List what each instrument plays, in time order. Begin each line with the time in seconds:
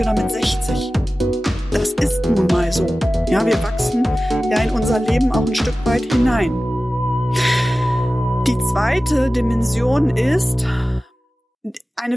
Already playing: soft synth lead F#5
0.03 closed hi-hat
0.17 analog synth bass F#2, synth keys B3 D#4 F#4 B4, closed hi-hat
0.30 synth keys B3 D#4 F#4 A#4, closed hi-hat
0.42 analog synth bass F#1, kick, snare, closed hi-hat
0.56 closed hi-hat
0.68 analog synth bass F#1, synth keys B3 D#4 F#4 B4, closed hi-hat
0.81 closed hi-hat
0.94 analog synth bass F#1, kick, closed hi-hat
1.07 closed hi-hat
1.20 analog synth bass F#1, synth keys B3 D#4 F#4 B4, closed hi-hat
1.33 closed hi-hat
1.46 analog synth bass F#1, kick, snare, clap, closed hi-hat
1.59 closed hi-hat
1.72 analog synth bass F#1, synth keys B3 D#4 F#4 G#4, open hi-hat
1.85 closed hi-hat
1.98 analog synth bass E2, soft synth lead B4, kick, closed hi-hat
2.10 closed hi-hat
2.24 analog synth bass E2, synth keys B3 E4 F#4 G#4, closed hi-hat
2.36 analog synth bass E2, synth keys B3 E4 F#4 G#4, closed hi-hat
2.49 analog synth bass E2, soft synth lead E5, kick, snare, closed hi-hat
2.62 closed hi-hat
2.75 analog synth bass E2, synth keys B3 E4 F#4 A#4, soft synth lead E5, closed hi-hat
2.88 analog synth bass E2, closed hi-hat
3.01 soft synth lead E5, kick, closed hi-hat
3.14 analog synth bass E2, closed hi-hat
3.27 synth keys B3 E4 F#4 G#4, closed hi-hat
3.40 analog synth bass E3, closed hi-hat
3.53 analog synth bass E2, kick, snare, clap, closed hi-hat
3.66 closed hi-hat
3.79 analog synth bass B1, synth keys B3 E4 F#4 G#4, soft synth lead F#5, open hi-hat
3.92 closed hi-hat
4.05 analog synth bass D2, kick, closed hi-hat
4.17 closed hi-hat
4.30 analog synth bass D3, synth keys A3 D4 F#4 A4, closed hi-hat
4.43 synth keys A3 D4 F#4 A4, closed hi-hat
4.56 analog synth bass D2, kick, snare, closed hi-hat
4.69 closed hi-hat
4.82 analog synth bass D2, synth keys A3 D4 F#4 A4, open hi-hat
4.95 closed hi-hat
5.08 analog synth bass D2, kick, closed hi-hat
5.21 closed hi-hat
5.34 analog synth bass D2, synth keys A3 D4 F#4 A4, closed hi-hat
5.47 closed hi-hat
5.60 analog synth bass D2, kick, snare, clap, closed hi-hat
5.73 closed hi-hat
5.86 analog synth bass D2, synth keys A3 D4 F#4 A4, open hi-hat
5.99 closed hi-hat
6.09 analog synth bass B1, synth keys D#4 F#4, soft synth lead B5, kick, snare, clap
6.13 synth keys B4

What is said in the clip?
oder mit 60. Das ist nun mal so. Ja, wir wachsen ja in unser Leben auch ein Stück weit hinein. Die zweite Dimension ist, eine